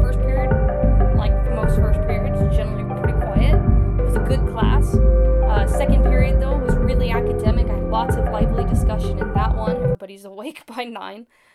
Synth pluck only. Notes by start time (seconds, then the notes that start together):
0.37 G5
0.69 D5
1.01 G4
1.46 B4
1.78 G4
2.10 G4
2.41 G4
2.90 G5
3.22 D5
3.53 G4
3.99 B4
4.30 G4
4.62 G4
4.93 G4
5.42 G5
5.74 D5
6.06 G4
6.51 B4
6.83 G4
7.14 G#4
7.46 G4
7.95 G5
8.26 D5
8.58 G4
9.04 G4
9.35 G5
9.67 B4
9.84 B4